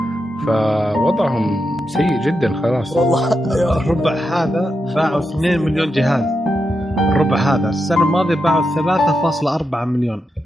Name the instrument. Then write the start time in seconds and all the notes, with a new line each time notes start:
grand piano
Already playing: G2 D3 A#3 A#4 G5 C6
0.42 D3
0.94 A#3 D5 A#5
1.45 D3
1.95 G3 G5
2.45 D3
2.95 C3 A#4 F5
3.45 G3
3.95 D#4
3.99 A#4 D#5
4.45 G3
4.96 D#4
5.47 G3
5.96 A#3 D#5
6.21 F5
6.46 G3 G5
6.96 G2 A#4 G5
7.46 D3
7.96 D4 C6
8.46 D3 A#5
8.97 D4 D5 A5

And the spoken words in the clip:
فوضعهم سيء جدا خلاص. والله الربع هذا باعوا 2 مليون جهاز. الربع هذا. السنة الماضية باعوا 3.4 مليون.